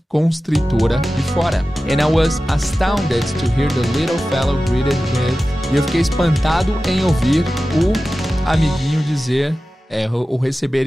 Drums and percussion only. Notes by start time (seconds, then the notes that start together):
0.55 kick, closed hi-hat
0.79 kick, closed hi-hat
1.04 snare, closed hi-hat
1.17 snare
1.28 closed hi-hat
1.41 snare
1.52 kick, closed hi-hat
1.76 closed hi-hat
1.90 closed hi-hat
2.00 snare, closed hi-hat
2.14 kick
2.25 closed hi-hat
2.49 kick, closed hi-hat
2.63 snare
2.73 kick, closed hi-hat
2.97 snare, closed hi-hat
3.11 snare
3.22 snare, closed hi-hat
3.35 snare
3.46 kick, closed hi-hat
3.70 snare, closed hi-hat
3.84 snare, closed hi-hat
3.94 snare, closed hi-hat
4.08 snare, closed hi-hat
4.18 closed hi-hat
4.32 snare
4.42 kick, closed hi-hat
4.67 kick, closed hi-hat
4.91 snare, closed hi-hat
5.04 snare
5.15 closed hi-hat
5.29 snare
5.39 kick, closed hi-hat
5.64 closed hi-hat
5.77 closed hi-hat
5.88 snare, closed hi-hat
6.01 kick
6.12 closed hi-hat
6.36 kick, closed hi-hat
6.50 snare
6.60 kick, closed hi-hat
6.84 snare, closed hi-hat
6.98 snare
7.09 kick, closed hi-hat
7.22 snare
7.33 closed hi-hat
7.46 snare
7.57 snare, closed hi-hat
7.71 snare
7.81 kick, closed hi-hat
7.95 snare, closed hi-hat
8.05 snare, closed hi-hat
8.12 snare, closed hi-hat
8.19 snare, closed hi-hat
8.24 snare, closed hi-hat
8.30 kick, snare
8.54 kick, crash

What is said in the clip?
constritora de fora. And I was astounded to hear the little fellow greeted with. E eu fiquei espantado em ouvir o amiguinho dizer é, ou receber